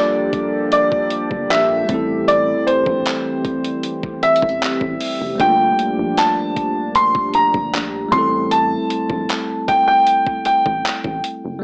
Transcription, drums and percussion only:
0.33 kick, closed hi-hat
0.72 closed hi-hat
0.92 kick
1.10 closed hi-hat
1.31 kick
1.51 clap, closed hi-hat
1.89 kick, closed hi-hat
2.28 closed hi-hat
2.67 closed hi-hat
2.86 kick
3.06 clap, closed hi-hat
3.45 kick, closed hi-hat
3.65 closed hi-hat
3.83 closed hi-hat
4.03 kick
4.23 closed hi-hat
4.36 closed hi-hat
4.42 kick
4.49 closed hi-hat
4.62 clap, closed hi-hat
4.81 kick
5.01 open hi-hat
5.40 kick, closed hi-hat
5.79 closed hi-hat
6.17 clap, closed hi-hat
6.56 kick, closed hi-hat
6.95 closed hi-hat
7.15 kick
7.34 closed hi-hat
7.54 kick
7.74 clap, closed hi-hat
8.12 kick, closed hi-hat
8.51 closed hi-hat
8.90 closed hi-hat
9.10 kick
9.29 clap, closed hi-hat
9.68 kick, closed hi-hat
10.07 closed hi-hat
10.27 kick
10.45 closed hi-hat
10.66 kick
10.85 clap, closed hi-hat
11.04 kick
11.24 closed hi-hat

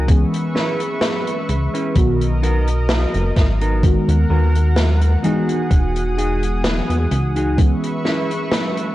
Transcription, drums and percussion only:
0.08 kick, closed hi-hat
0.34 closed hi-hat
0.56 snare
0.80 closed hi-hat
1.01 snare, closed hi-hat
1.27 closed hi-hat
1.49 closed hi-hat
1.75 closed hi-hat
1.96 kick, closed hi-hat
2.21 closed hi-hat
2.43 closed hi-hat
2.68 closed hi-hat
2.89 snare, closed hi-hat
3.14 closed hi-hat
3.36 kick, snare, closed hi-hat
3.61 closed hi-hat
3.83 kick, closed hi-hat
4.09 closed hi-hat
4.55 closed hi-hat
4.76 snare, closed hi-hat
5.01 closed hi-hat
5.24 closed hi-hat
5.49 closed hi-hat
5.71 kick, closed hi-hat
5.96 closed hi-hat
6.18 closed hi-hat
6.43 closed hi-hat
6.64 snare, closed hi-hat
6.90 closed hi-hat
7.11 closed hi-hat
7.36 closed hi-hat
7.58 kick, closed hi-hat
7.84 closed hi-hat
8.05 snare
8.31 closed hi-hat
8.52 snare, closed hi-hat
8.77 closed hi-hat

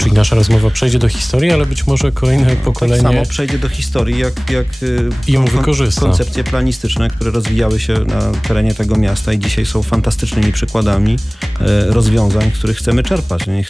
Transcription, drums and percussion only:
0.02 kick, closed hi-hat, crash
0.15 snare
0.27 open hi-hat
0.40 snare, closed hi-hat
0.52 kick, clap, closed hi-hat
0.76 open hi-hat
0.90 closed hi-hat
1.01 kick, closed hi-hat
1.14 finger snap, snare, open hi-hat
1.26 open hi-hat
1.39 closed hi-hat
1.51 kick, clap, closed hi-hat
1.64 finger snap
1.76 open hi-hat
1.89 closed hi-hat
2.00 kick, closed hi-hat
2.25 open hi-hat
2.38 snare, closed hi-hat
2.50 kick, clap, closed hi-hat
2.75 open hi-hat
2.88 open hi-hat
3.00 kick, closed hi-hat
3.13 finger snap
3.24 open hi-hat
3.38 closed hi-hat
3.49 kick, clap, closed hi-hat
3.62 finger snap
3.74 open hi-hat
3.87 closed hi-hat
3.99 kick, closed hi-hat
4.12 snare
4.24 open hi-hat
4.37 snare, closed hi-hat
4.48 kick, clap, closed hi-hat
4.73 open hi-hat
4.86 closed hi-hat
4.98 kick, closed hi-hat
5.11 finger snap, snare, open hi-hat
5.23 open hi-hat
5.36 closed hi-hat
5.48 kick, clap, closed hi-hat
5.61 finger snap
5.72 open hi-hat
5.86 closed hi-hat
5.97 kick, closed hi-hat
6.22 open hi-hat
6.35 snare, closed hi-hat
6.47 kick, clap, closed hi-hat
6.72 open hi-hat
6.85 open hi-hat
6.96 kick, closed hi-hat
7.10 finger snap
7.21 open hi-hat
7.34 closed hi-hat
7.46 kick, clap, closed hi-hat
7.59 finger snap
7.71 open hi-hat
7.84 closed hi-hat
7.95 kick, closed hi-hat
8.09 snare
8.20 open hi-hat
8.33 snare, closed hi-hat
8.45 kick, clap, closed hi-hat
8.70 open hi-hat
8.83 closed hi-hat
8.95 kick, closed hi-hat
9.08 finger snap, snare, open hi-hat
9.19 open hi-hat
9.33 closed hi-hat
9.44 kick, clap, closed hi-hat
9.57 finger snap
9.69 open hi-hat
9.82 closed hi-hat
9.94 kick, closed hi-hat
10.19 open hi-hat
10.32 snare, closed hi-hat
10.43 kick, clap, closed hi-hat
10.68 open hi-hat
10.81 open hi-hat
10.93 kick, closed hi-hat
11.06 finger snap
11.18 open hi-hat
11.31 closed hi-hat
11.43 kick, clap, closed hi-hat
11.56 finger snap
11.67 open hi-hat
11.81 closed hi-hat
11.92 kick, closed hi-hat
12.05 snare
12.17 open hi-hat
12.30 snare, closed hi-hat
12.42 kick, clap, closed hi-hat
12.67 open hi-hat
12.80 closed hi-hat
12.91 kick, closed hi-hat
13.05 finger snap, snare, open hi-hat
13.16 open hi-hat
13.29 closed hi-hat
13.41 kick, clap, closed hi-hat

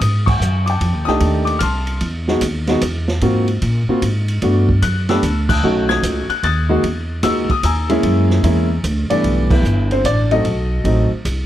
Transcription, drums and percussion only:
0.01 kick, hi-hat pedal, ride
0.27 kick, crash
0.41 hi-hat pedal
0.67 ride
0.81 kick, ride
1.07 snare
1.20 kick, ride
1.47 ride
1.60 kick, hi-hat pedal, ride
1.87 ride
2.01 kick, ride
2.28 snare
2.41 kick, hi-hat pedal, ride
2.67 snare, ride
2.81 kick, hi-hat pedal, ride
3.08 snare
3.21 kick, ride
3.48 ride
3.62 kick, ride
4.02 kick, hi-hat pedal, ride
4.28 ride
4.42 kick, ride
4.69 kick
4.82 kick, hi-hat pedal, ride
5.09 snare, ride
5.23 kick, hi-hat pedal, ride
5.49 kick, crash
5.89 snare
6.03 kick, hi-hat pedal, ride
6.30 ride
6.43 kick, ride
6.83 kick, ride
7.23 kick, snare, hi-hat pedal, ride
7.50 kick, ride
7.63 kick, hi-hat pedal, ride
7.90 ride
8.03 kick, ride
8.30 snare
8.44 kick, ride
8.84 kick, hi-hat pedal, ride
9.10 ride
9.24 kick, ride
9.50 kick, crash
9.65 hi-hat pedal
9.91 ride
10.04 kick, hi-hat pedal, ride
10.31 ride
10.45 kick, ride
10.85 kick, ride
11.25 kick, hi-hat pedal, ride

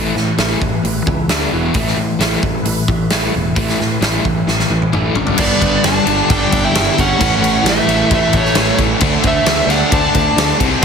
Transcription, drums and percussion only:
0.17 snare
0.38 snare, open hi-hat
0.62 kick
0.85 open hi-hat
1.07 kick
1.29 snare, open hi-hat
1.74 kick, open hi-hat
1.87 snare
2.20 snare, open hi-hat
2.43 kick
2.65 open hi-hat
2.88 kick
3.10 snare, open hi-hat
3.56 kick, open hi-hat
3.69 snare
3.81 snare
4.02 snare, open hi-hat
4.25 kick
4.48 snare
4.59 snare
4.82 high tom
4.93 mid tom
5.15 floor tom
5.27 floor tom
5.38 kick, crash
5.62 kick, crash
5.84 snare, crash
6.07 crash
6.30 kick, crash
6.52 kick, crash
6.75 snare, crash
6.98 kick, crash
7.21 kick, crash
7.44 crash
7.66 snare, crash
7.89 crash
8.11 kick, crash
8.33 kick, crash
8.45 snare
8.55 snare, crash
8.78 kick, crash
9.00 kick, crash
9.23 kick, crash
9.46 snare, crash
9.70 snare, crash
9.92 kick, crash
10.15 kick, crash
10.38 snare, crash
10.60 kick, crash

